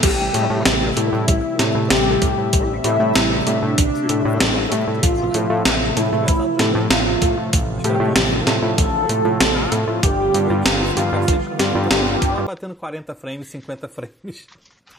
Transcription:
0.03 A1 C3 G3 A3 G4 E5, kick, closed hi-hat, crash
0.34 A2 G4, closed hi-hat
0.50 A2 E4
0.65 A1 G3, snare, closed hi-hat
0.97 A2 E4 G4, closed hi-hat
1.13 A2 E4
1.28 A1 G3, kick, closed hi-hat
1.59 A2 G4, snare, closed hi-hat
1.75 A2 E4
1.90 A1 G3 G4, snare, closed hi-hat
2.22 A2 G4, kick, closed hi-hat
2.37 A2 E4
2.53 A1 G3, kick, closed hi-hat
2.84 A2 E4 G4, closed hi-hat
3.00 A2 E4
3.15 A1 G3, snare, closed hi-hat
3.47 A2 D4 G4, closed hi-hat
3.62 A2 E4
3.78 A1 G3, kick, closed hi-hat
4.09 A2 G4, closed hi-hat
4.25 A2 E4
4.40 A1 G3, snare, closed hi-hat
4.72 A2 G4, closed hi-hat
4.87 A2 E4
5.03 A1 C3 F3 A3 F4, kick, closed hi-hat
5.34 A2 A4, closed hi-hat
5.50 A2 F4
5.65 A1 A3, snare, closed hi-hat
5.97 A2 E4 A4, closed hi-hat
6.12 A2 F4
6.28 A1 A3, kick, closed hi-hat
6.59 A2 A4, snare, closed hi-hat
6.75 A2 F4
6.90 A1 A3 F4, snare, closed hi-hat
7.22 A2 A4, kick, closed hi-hat
7.37 A2 F4
7.53 A1 A3 F4, kick, closed hi-hat
7.84 A2 G4 A4, closed hi-hat
8.00 A2 F4
8.16 A1 A3, snare, closed hi-hat
8.47 A2 A4, snare, closed hi-hat
8.62 A2 F4
8.78 A1 A3, kick, closed hi-hat
9.09 A2 A4, closed hi-hat
9.25 A2 F4
9.41 A1 A3, snare, closed hi-hat
9.72 A2 A4, closed hi-hat
9.87 A2 F4
10.03 G1 D3 G3 B3 G4, kick, closed hi-hat
10.34 G2 G4, closed hi-hat
10.50 G2 F4
10.66 G1 G3, snare, closed hi-hat
10.97 G2 F4 G4, closed hi-hat
11.13 G2 F4
11.28 G1 G3, kick, closed hi-hat
11.59 G2 G4, snare, closed hi-hat
11.75 G2 F4
11.91 G1 G3 G4, snare, closed hi-hat
12.22 G2 G4, kick, closed hi-hat
12.38 G2 F4

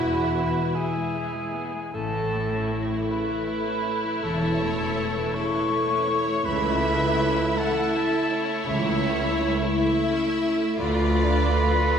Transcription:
Already playing: E1 E2 E3 G#3 B3 E4 F#4 B4 E5 B5
0.14 G#3
0.34 E3 B4
0.53 G#3
0.74 G#3 B3 E4 G#4 G#5
0.94 G#3
1.14 E3 E5
1.34 G#3
1.54 B3 G#4
1.73 G#3
1.93 A1 A2 C#3 A3 E4 A4 A5
2.13 E3
2.32 A3
2.52 C#4
2.71 A3 E4
2.91 E3
3.09 C#3 B4 C#5 B5
3.29 E3
3.47 A3 A4
3.67 C#4
3.86 A3 C#5
4.04 E3
4.22 E1 E2 C#3 E3 A3 E4 A4 C#5 A5
4.42 E3
4.61 A3
4.80 C#4
4.98 A3 E4
5.17 E3
5.34 C#3 A3 E4 A4 C#5 C#6
5.54 E3
5.72 A3 A4 B4
5.90 C#4
6.08 A3 C#5
6.26 E3
6.44 C#2 C#3 E3 A3 E4 B4 E5 B5
6.63 A3
6.82 A3 C#4
7.01 E4
7.20 C#4 E4
7.39 A3
7.57 E3 A3 E4 A4 E5 F#5 A5
7.77 A3
7.94 C#4 E5
8.14 E4
8.30 C#4 C#5 E5
8.50 A3
8.65 C#2 C#3 E3 A3 E4 E5
8.86 A3
9.02 A3 C#4
9.22 E4
9.39 C#4 E4
9.58 A3
9.74 E3 E5
9.93 A3
10.10 C#4 A4
10.28 E4
10.43 C#4 E5
10.62 A3
10.77 D2 D3 A3 F4 B4 D5 B5
10.97 F3
11.13 A3
11.32 D4
11.48 A3 F4
11.67 F3
11.83 D3 A4 D5

